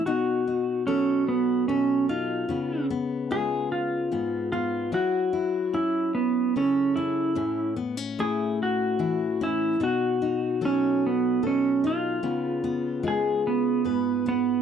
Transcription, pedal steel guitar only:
X:1
M:6/8
L:1/8
Q:3/8=49
K:C#m
V:1 name="Pedal steel guitar"
F2 C B, C ^E- | ^E z G E2 E | F2 E B, C E- | E z G F2 E |
F2 C B, C ^E- | ^E2 G B,2 B, |]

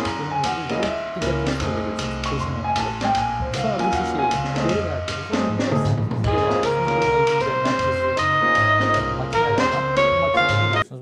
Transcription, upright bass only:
X:1
M:4/4
L:1/8
Q:"Swing" 1/4=155
K:Bbm
V:1 name="Upright bass" clef=bass
G,,2 _F,,2 E,,2 D,,2 | F,,2 C,,2 F,,,2 =A,,,2 | B,,,2 C,, z E,,2 D,,2 | F,,2 G,,2 ^G,,2 =A,,2 |
F,, z D,,2 C,,2 B,,,2 | F,,,2 G,,, z A,,,2 C,,2 | (3B,,, A,,, F,,, D,,2 F,,2 A,,2 |]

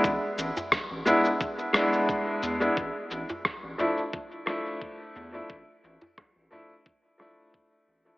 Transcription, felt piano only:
X:1
M:4/4
L:1/16
Q:"Swing 16ths" 1/4=88
K:Ddor
V:1 name="Felt piano"
z6 [^G,B,DE] z3 [G,B,DE]4- [G,B,DE] [G,B,DE] | z6 [F,A,DE] z3 [F,A,DE]4- [F,A,DE] [F,A,DE] | z6 [F,A,DE] z3 [F,A,DE]4- [F,A,DE] [F,A,DE] |]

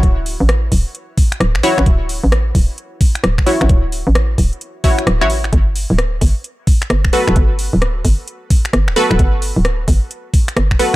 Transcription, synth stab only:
X:1
M:4/4
L:1/16
Q:"Swing 16ths" 1/4=131
K:D
V:1 name="Synth stab"
[EFc]12- [EFc]2 [EFc]2- | [EFc]12- [EFc]2 [EFc]2- | [EFc]8- [EFc]2 [EFc] z2 [EFc] z2 | z12 z2 [FAB]2- |
[FAB]12- [FAB]2 [FAB]2- | [FAB]12- [FAB]2 [FAB]2 |]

